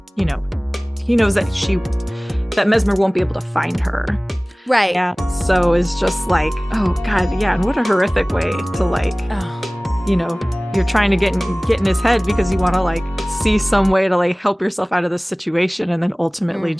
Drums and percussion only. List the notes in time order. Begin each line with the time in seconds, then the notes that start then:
0.08 closed hi-hat
0.19 kick
0.30 closed hi-hat
0.52 kick
0.74 snare, closed hi-hat
0.97 closed hi-hat
1.18 kick, closed hi-hat
1.41 kick, open hi-hat
1.63 kick, closed hi-hat
1.85 kick, closed hi-hat
1.93 closed hi-hat
2.00 closed hi-hat
2.07 closed hi-hat
2.30 kick, closed hi-hat
2.52 snare, closed hi-hat
2.74 kick, closed hi-hat
2.80 closed hi-hat
2.86 closed hi-hat
2.91 closed hi-hat
2.96 closed hi-hat
3.19 kick
3.41 closed hi-hat
3.63 closed hi-hat
3.70 closed hi-hat
3.75 kick, closed hi-hat
3.85 closed hi-hat
4.07 kick
4.30 kick, snare
5.18 kick, closed hi-hat
5.41 kick, closed hi-hat
5.48 closed hi-hat
5.56 closed hi-hat
5.63 closed hi-hat
5.85 closed hi-hat
6.07 snare, closed hi-hat
6.30 kick
6.52 closed hi-hat
6.74 closed hi-hat
6.86 kick
6.96 closed hi-hat
7.18 kick, closed hi-hat
7.41 closed hi-hat
7.63 closed hi-hat
7.85 snare, closed hi-hat
7.93 closed hi-hat
8.00 closed hi-hat
8.07 kick, closed hi-hat
8.30 kick, closed hi-hat
8.41 closed hi-hat
8.52 closed hi-hat, open hi-hat
8.59 closed hi-hat
8.67 closed hi-hat
8.74 kick, closed hi-hat
8.96 kick, closed hi-hat
9.04 closed hi-hat
9.11 closed hi-hat
9.18 closed hi-hat
9.41 closed hi-hat
9.63 snare, closed hi-hat
9.85 kick
10.07 closed hi-hat
10.30 closed hi-hat
10.41 kick
10.52 closed hi-hat
10.74 kick, closed hi-hat
10.96 closed hi-hat
11.19 closed hi-hat
11.26 closed hi-hat
11.33 closed hi-hat
11.41 snare, closed hi-hat
11.63 kick, closed hi-hat
11.70 closed hi-hat
11.78 closed hi-hat
11.85 kick, closed hi-hat
12.07 closed hi-hat, open hi-hat
12.13 closed hi-hat
12.19 closed hi-hat
12.24 closed hi-hat
12.30 kick, closed hi-hat
12.52 kick, closed hi-hat
12.59 closed hi-hat
12.67 closed hi-hat
12.74 closed hi-hat
12.96 closed hi-hat
13.18 snare, closed hi-hat
13.41 kick
13.63 closed hi-hat
13.85 closed hi-hat